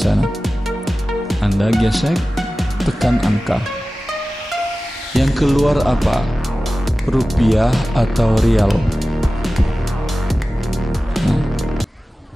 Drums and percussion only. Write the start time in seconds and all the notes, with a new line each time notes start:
0.02 kick, snare, closed hi-hat
0.35 closed hi-hat
0.44 kick, snare, closed hi-hat
0.66 closed hi-hat
0.87 kick, snare, closed hi-hat
0.99 closed hi-hat
1.30 kick, snare, closed hi-hat
1.52 closed hi-hat
1.73 kick, snare, closed hi-hat
1.94 snare
2.06 closed hi-hat
2.16 kick, snare, closed hi-hat
2.37 snare, closed hi-hat
2.59 kick, snare, closed hi-hat
2.70 closed hi-hat
2.80 snare
3.02 kick, snare, closed hi-hat
3.23 snare, closed hi-hat
5.16 kick, closed hi-hat, crash
5.28 finger snap
5.49 closed hi-hat
5.59 closed hi-hat
5.80 closed hi-hat
6.02 snare, closed hi-hat
6.13 finger snap, closed hi-hat
6.44 closed hi-hat
6.66 open hi-hat
6.87 kick, closed hi-hat
6.99 finger snap
7.20 closed hi-hat
7.30 closed hi-hat
7.52 kick, closed hi-hat
7.73 snare, closed hi-hat
7.85 closed hi-hat
8.16 closed hi-hat
8.37 kick, open hi-hat
8.59 kick, closed hi-hat
8.70 finger snap
8.92 closed hi-hat
9.02 closed hi-hat
9.23 closed hi-hat
9.44 snare, closed hi-hat
9.56 finger snap, closed hi-hat
9.87 closed hi-hat
10.09 open hi-hat
10.30 kick, closed hi-hat
10.42 finger snap
10.63 closed hi-hat
10.73 closed hi-hat
10.94 kick, closed hi-hat
11.16 snare, closed hi-hat
11.28 closed hi-hat
11.59 closed hi-hat
11.80 kick, open hi-hat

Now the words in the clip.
sana anda gesek tekan angka yang keluar apa rupiah atau rial? Hah?